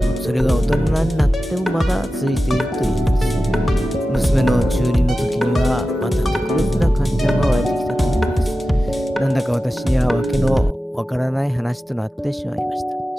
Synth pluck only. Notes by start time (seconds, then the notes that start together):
Already playing: D#5
1.34 D5
1.80 B4
2.51 D5
3.21 A4
3.68 G4
5.09 G5
5.56 E5
6.26 G5
7.19 D#5
7.28 D#5
7.43 D#5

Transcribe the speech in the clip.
それが大人になってもまだ続いているというのです。娘の中二の時にはまた特別な感情が湧いてきたというのです。なんだか私には訳のわからない話となってしまいました。